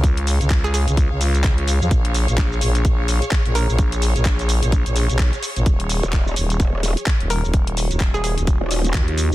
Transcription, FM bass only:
X:1
M:4/4
L:1/16
Q:"Swing 16ths" 1/4=128
K:Ebm
V:1 name="FM bass" clef=bass
D,,3 D,,4 D,,2 D,,3 D,,3 F,, | B,,,3 B,,,3 B,,,2 B,,,3 z2 B,,,2 B,,,- | B,,,3 B,,,4 B,,,2 B,,,2 C,,2 z2 B,,, | z6 E,,,2 z4 z E,,,2 E,,,- |
E,,,3 E,,,4 E,,,2 z3 E,,3 z |]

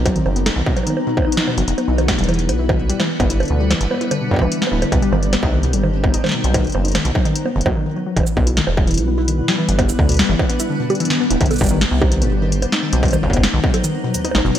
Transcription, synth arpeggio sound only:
X:1
M:4/4
L:1/16
Q:1/4=148
K:Em
V:1 name="Synth arpeggio sound" clef=bass
F, ^D, z B, ^D D, B,, F, D, z B,, ^D,, D D B,, F, | z B, E ^D, B,, G, E, z B, E D, B,, G, E, z B, | E D, B,, G, E, z B, E D, B,, G, E, z B, E D, | B,, G, _E, z B, _E E, B,, G, E, z B, E E, B,, G, |
^D, z B, ^D D, B,, F, D, z B, D, F, D, D, F, F, | E, z B, E ^D, B,, G, E, z B, E D, B,, G, E, z | B, E D, B,, G, E, z B, E D, B,, G, E, z B, E | _E, B,, G, E, z B, _E E, B,, G, E, z B, E E, B,, |
F, ^D, z B, ^D D, B,, F, D, z B,, ^D,, D D B,, F, |]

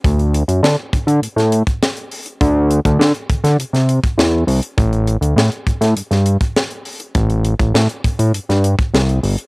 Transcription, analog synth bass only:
X:1
M:4/4
L:1/16
Q:1/4=101
K:Ador
V:1 name="Analog synth bass" clef=bass
D,,3 F,, D, z D, D, A,, A,,2 z4 z | D,,3 D,, D, z D, D, C, C,2 z E,,2 C,, z | A,,,3 D,, A,, z A,, A,, G,, G,,2 z4 z | A,,,3 A,,, A,, z A,, A,, G,, G,,2 z C,,2 G,,, z |]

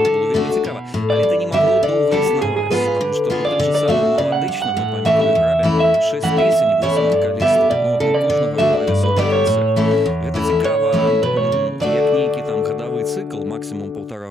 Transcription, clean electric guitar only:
X:1
M:4/4
L:1/8
Q:1/4=204
K:D
V:1 name="Clean electric guitar"
A2 z4 z d- | d z e2 d2 A2 | ^G G B4- B d- | d d e2 d f2 f- |
f2 e e3 z e- | e z f e3 c d- | d z e2 d2 A d- | d z e d2 B d c- |
c6 z2 | c4 B c2 z | d8- | d8 |]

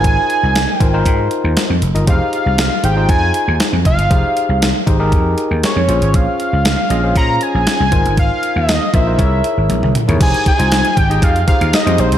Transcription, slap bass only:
X:1
M:4/4
L:1/16
Q:1/4=118
K:Fm
V:1 name="Slap bass" clef=bass
A,,, z2 C,,2 z A,,,2 A,,2 z E,, z F,, F,,, G,,, | F,,, z2 C,,2 z A,,,2 F,,2 z E,, z F,, F,,, G,,, | F,,, z2 C,,2 z A,,,2 F,,2 z E,, z F,, B,,, A,,, | B,,, z2 D,,2 z B,,,2 B,,2 z B,,, z C,, A,,, G,,, |
A,,, z2 E,,2 z B,,,2 C,,2 z A,,, B,,, C,, z E,, | F,,, z2 C,,2 z A,,,2 F,,2 z E,, z F,, B,,, C,, |]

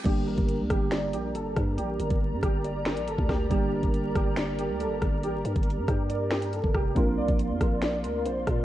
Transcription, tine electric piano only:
X:1
M:4/4
L:1/8
Q:1/4=139
K:Gm
V:1 name="Tine electric piano"
[G,B,DG]8- | [G,B,DG]8 | [G,B,DG]8- | [G,B,DG]8 |
[B,CDF]8 |]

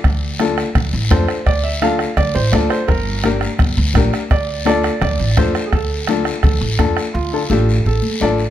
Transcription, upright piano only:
X:1
M:4/4
L:1/8
Q:1/4=169
K:Dm
V:1 name="Upright piano"
z2 [DFA] z3 [DFA] z | z2 [DFA] z3 [DFA] z | z2 [DGB] z3 [DGB] z | z2 [DFA] z3 [DFc] z |
z2 [DFA] z3 [DFA] z | z [DFA] [DFG] z3 [DFA] z |]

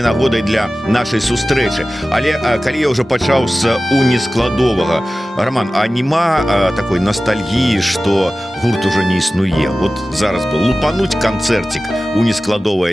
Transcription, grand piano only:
X:1
M:4/4
L:1/8
Q:1/4=76
K:Bb
V:1 name="Grand piano"
[F,G,Ed]2 [G,EG]2 [G,Ee]2 [G,EF]2 | [G,FA]2 [G,F_A=A]2 [G,FA]2 [G,FG]2 | [DAB]2 [DAB]2 [DAB]2 [A,DG]2 | [B,Ec]2 [B,Ec]2 [B,EA]2 [B,Ee]2 |]
V:2 name="Grand piano" clef=bass
B,,3 z4 z | C,3 z4 z | [B,,F,]3 z4 z | [C,G,]3 z4 z |]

